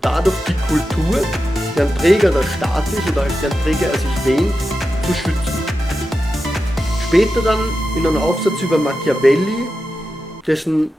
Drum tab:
CC |----------------|----------------|----------------|--------------x-|
RD |x-x-x-x-x-x-x-x-|x-x-x-x-x-x-x-x-|x-x-x-x-x-x-x-x-|x-x-x-x-x-x-x---|
HH |xxoxxxoxxxoxxxox|xxoxxxoxxxoxxxox|xxoxxxoxxxoxxxox|xxoxxxoxxxoxxx--|
CP |----x-------x---|----x-x-----x---|----x-------x---|----x-x-----x---|
BD |o---o---o---o---|o---o---o---o---|o---o---o---o---|o---o---o---o-o-|

CC |----------------|----------------|
RD |----------------|----------------|
HH |----------------|----------------|
CP |----------------|----------------|
BD |----------------|----------------|